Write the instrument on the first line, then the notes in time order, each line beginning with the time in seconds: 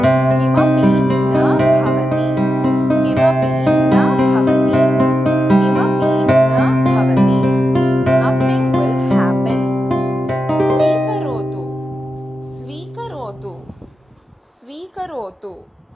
nylon-string guitar
0.03 C3
0.30 C4
0.57 D#4
0.83 G3
1.10 C4
1.34 D#4
1.59 C3
1.86 C4
2.11 D#4
2.37 G3
2.64 C4
2.90 D#4
3.16 C3
3.42 C4
3.66 D#4
3.91 G3
4.19 C4
4.47 D#4
4.73 C3
5.00 C4
5.26 D#4
5.50 G3
5.75 C4
6.02 D#4
6.28 C3
6.58 C4
6.86 F4
7.17 G3
7.43 C4
7.75 F4
8.06 C3
8.40 C4
8.74 F4
9.11 G3
9.49 C4
9.91 F4
10.29 C3
10.49 D#4
10.60 G4
10.70 C5
10.79 D#5